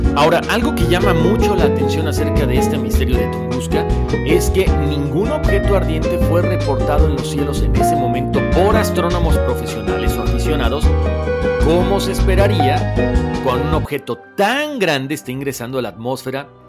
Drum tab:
HH |x--x--x--x--x--x--x--x--|x--x--x--x--x--x--x--x--|x--x--x--x--x--x--x--x--|x--x--x--x--x--x--x--x--|
SD |------r--------r--------|r-----------r--------r--|------r--------r--------|r-----------r--------r--|
BD |o--------o--o--------o--|o--------o--o--------o--|o--------o--o--------o--|o--------o--o--------o--|

HH |x--x--x--x--x--x--x--x--|x--x--x--x--x--x--x-----|x--x--x--x--x--x--x--x--|x--x--x--x--x--x--x--x--|
SD |------r--------r--------|r-----------r--------o--|------r--------r--------|r-----------r--------r--|
BD |o--------o--o--------o--|o--------o--o----------o|o--------o--o--------o--|o--------o--o--------o--|

HH |x--x--x--x--x--x--x--x--|
SD |------r--------r--------|
BD |o--------o--o--------o--|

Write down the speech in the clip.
Ahora, algo que llama mucho la atención acerca de este misterio de Tunguska es que ningún objeto ardiente fue reportado en los cielos en ese momento por astrónomos profesionales o aficionados, como se esperaría cuando un objeto tan grande esté ingresando a la atmósfera